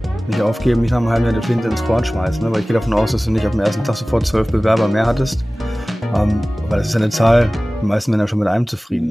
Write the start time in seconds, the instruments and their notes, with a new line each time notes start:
Already playing: string machine C#3 F#3 A#3 D#4
0.04 fm bass F#2, horn section F#3 F#4, kick, closed hi-hat
0.19 closed hi-hat
0.32 analog polysynth C#4 F#4 A#4 D#5, snare, clap, closed hi-hat
0.47 closed hi-hat
0.60 fm bass F1, open hi-hat
0.75 closed hi-hat
0.88 fm bass A#1, string machine B2 G#3 D4, kick, closed hi-hat
1.02 horn section C#4 C#5
1.15 fm bass A#1, analog polysynth B3 G#4 A#4 D5, closed hi-hat
1.30 horn section A#3 A#4, closed hi-hat
1.43 fm bass A#2, horn section G#3 G#4, snare, clap, closed hi-hat
1.58 fm bass A#2, analog polysynth B3 G#4 A#4 D5
1.71 fm bass D#2, string machine D#3 F#3 C#4 F5, horn section F#3 F#4, analog polysynth D#4 F#4 C#5 F5, closed hi-hat
1.86 closed hi-hat
1.99 kick, closed hi-hat
2.13 fm bass D#2, closed hi-hat
2.26 fm bass D#3, kick, closed hi-hat
2.41 closed hi-hat
2.54 snare, clap, closed hi-hat
2.69 analog polysynth D#4 F#4 C#5 F5, closed hi-hat
2.82 fm bass G#1, open hi-hat
2.97 analog polysynth D#4 F#4 C#5 F5, closed hi-hat
3.10 fm bass C#2, string machine C#3 F3 D#4 C5, kick, closed hi-hat
3.37 fm bass C#2, analog polysynth C#4 F4 C5 D#5, closed hi-hat
3.53 closed hi-hat
3.65 fm bass C#3, analog polysynth C#4 F4 C5 D#5, snare, clap, closed hi-hat
3.80 fm bass C#3
3.93 closed hi-hat
4.08 fm bass C#2, closed hi-hat
4.21 fm bass F#1, string machine F#3 A#3, kick, closed hi-hat
4.35 fm bass F#1, closed hi-hat
4.49 fm bass F#2, kick, closed hi-hat
4.63 closed hi-hat
4.76 analog polysynth C#4 F#4 A#4 C#5, snare, clap, closed hi-hat
4.83 analog polysynth D#5
4.91 closed hi-hat
5.04 fm bass F1, open hi-hat
5.19 closed hi-hat
5.32 fm bass A#1, string machine B2 G#3 D4, kick, closed hi-hat
5.60 fm bass A#1, analog polysynth B3 G#4 A#4 D5, closed hi-hat
5.75 closed hi-hat
5.88 fm bass A#2, snare, clap, closed hi-hat
6.02 fm bass A#2, analog polysynth B3 G#4 A#4 D5, closed hi-hat
6.15 fm bass D#2, string machine D#3 F#3 C#4 F5, analog polysynth C#4 F4 F#4 D#5, kick, closed hi-hat
6.30 closed hi-hat
6.43 kick, closed hi-hat
6.58 fm bass D#2, closed hi-hat
6.71 fm bass D#3, kick, closed hi-hat
6.86 closed hi-hat
6.99 snare, closed hi-hat
7.13 analog polysynth C#4 F4 F#4 D#5, closed hi-hat, high tom
7.26 fm bass F1, mid tom, open hi-hat
7.41 analog polysynth C#4 F4 F#4 D#5, closed hi-hat, floor tom
7.54 fm bass A#1, string machine D3 A#3 B3 G#4, horn section F3 D4 G#4, analog polysynth B3 G#4 A#4 D5, kick, clap